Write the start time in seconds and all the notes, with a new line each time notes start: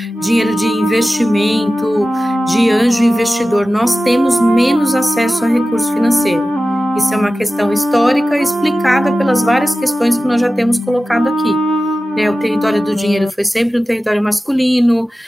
0.11 G3 D#4
1.05 D4
2.00 C4
2.84 C4
2.93 A#3
3.84 F4
4.76 D#4
5.31 F4
5.40 D#4
5.49 D4
5.57 D#4
5.66 D4
6.56 C4
7.48 D4
8.40 F4
9.29 D#4
9.75 D4
11.11 D#4
12.02 D4
12.48 D4
12.95 G3